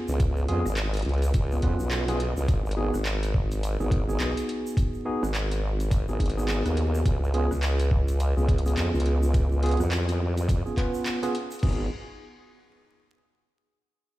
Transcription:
Already playing: tine electric piano B3 C#4 F4 G#4
0.08 wobble bass C#2, shaker
0.20 kick, closed hi-hat, shaker
0.37 shaker
0.48 wobble bass F2, tine electric piano B3 C#4 F4 G#4, closed hi-hat
0.66 wobble bass G#1, cross-stick, shaker
0.77 clap, closed hi-hat, shaker
0.94 closed hi-hat, shaker
0.97 closed hi-hat
0.99 closed hi-hat
1.02 wobble bass C#2, closed hi-hat
1.09 closed hi-hat
1.14 closed hi-hat
1.18 closed hi-hat
1.22 closed hi-hat, shaker
1.34 wobble bass C#2, kick, closed hi-hat, shaker
1.51 tine electric piano B3 C#4 F4 G#4, shaker
1.62 wobble bass F2, tine electric piano B3 C#4 F4 B4, kick, closed hi-hat
1.79 wobble bass B1, shaker
1.91 clap, closed hi-hat, shaker
2.08 tine electric piano B3 C#4 F4 G#4, cross-stick, closed hi-hat, shaker
2.20 closed hi-hat
2.37 wobble bass C#2, shaker
2.48 wobble bass G#1, kick, closed hi-hat, shaker
2.66 shaker
2.71 closed hi-hat
2.77 tine electric piano B3 D#4 F#4 G#4
2.94 wobble bass G#1, cross-stick, shaker
3.05 clap, closed hi-hat, shaker
3.23 closed hi-hat, shaker
3.34 kick
3.52 closed hi-hat, shaker
3.63 closed hi-hat, shaker
3.80 wobble bass G#1, tine electric piano B3 D#4 F#4 G#4, shaker
3.91 kick, closed hi-hat
4.08 tine electric piano B3 D#4 F#4 G#4, shaker
4.20 wobble bass B1, clap, closed hi-hat, shaker
4.37 closed hi-hat, shaker
4.49 closed hi-hat
4.67 shaker
4.77 kick, closed hi-hat, shaker
4.94 shaker
5.05 tine electric piano B3 D#4 F#4 G#4
5.23 wobble bass G#1, cross-stick, shaker
5.35 clap, closed hi-hat, shaker
5.51 closed hi-hat, shaker
5.80 closed hi-hat, shaker
5.91 kick, closed hi-hat, shaker
6.08 wobble bass G#1, tine electric piano B3 D#4 F#4 G#4, shaker
6.20 wobble bass G#1, kick, closed hi-hat
6.26 closed hi-hat
6.30 closed hi-hat
6.37 tine electric piano B3 D#4 F#4 G#4, shaker
6.48 clap, closed hi-hat, shaker
6.65 wobble bass D#2, cross-stick, closed hi-hat, shaker
6.77 closed hi-hat
6.95 shaker
7.06 wobble bass C#2, kick, closed hi-hat, shaker
7.24 shaker
7.34 tine electric piano B3 C#4 F4 G#4, closed hi-hat
7.51 wobble bass C#2, cross-stick, shaker
7.63 clap, closed hi-hat, shaker
7.80 closed hi-hat, shaker
7.91 kick
8.08 closed hi-hat, shaker
8.20 closed hi-hat, shaker
8.37 wobble bass C#2, tine electric piano B3 C#4 F4 G#4, shaker
8.48 kick, closed hi-hat
8.58 closed hi-hat
8.66 tine electric piano B3 C#4 F4 G#4, closed hi-hat, shaker
8.77 wobble bass F2, clap, closed hi-hat, shaker
8.94 wobble bass C#2, shaker
9.00 closed hi-hat
9.06 closed hi-hat
9.23 shaker
9.34 kick, closed hi-hat, shaker
9.52 shaker
9.63 tine electric piano B3 C#4 F4 G#4, closed hi-hat
9.66 closed hi-hat
9.69 closed hi-hat
9.71 closed hi-hat
9.77 wobble bass F2, cross-stick, closed hi-hat, shaker
9.92 clap, closed hi-hat, shaker
10.09 closed hi-hat, shaker
10.37 closed hi-hat, shaker
10.49 kick, closed hi-hat, shaker
10.66 tine electric piano B3 C#4 F4 G#4, shaker
10.77 tine electric piano B3 C#4 F4 B4, kick, clap, closed hi-hat
10.94 shaker
11.06 clap, closed hi-hat, shaker
11.23 tine electric piano B3 C#4 F4 G#4, cross-stick, closed hi-hat, shaker
11.35 closed hi-hat
11.51 closed hi-hat, shaker
11.54 closed hi-hat
11.59 wobble bass G#1, tine electric piano B3 F#4 G#4, kick, closed hi-hat
11.63 tine electric piano D#4, closed hi-hat, crash
11.69 closed hi-hat
11.73 closed hi-hat

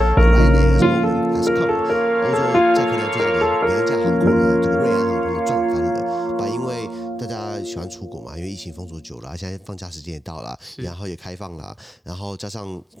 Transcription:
Already playing: 808-style bass A#1, felt piano C#3 F3 C#4 F4, analog synth pad A#3 C#5 F5 C#6, grand piano A4, synth pluck C#5
0.17 808-style bass A#1, grand piano A#4
0.37 felt piano C#3 F3 A#3 C#4 D#4
0.79 felt piano F3 A#3 C#4, analog synth pad A#3 F4 C#5 F5, grand piano F4
0.84 felt piano F4
1.03 grand piano A4
1.47 grand piano A#4
1.69 grand piano A4
1.90 grand piano A#4
2.33 grand piano A4
2.55 grand piano F4
2.76 grand piano A4
3.20 grand piano A#4
3.41 grand piano A4
3.62 grand piano A#4
4.04 felt piano F3 A#3 C#4 F4
4.22 felt piano F3 A#3
4.27 analog synth pad A#3 F4 C#5 F5, felt piano C#4, grand piano A#4
4.32 felt piano F4

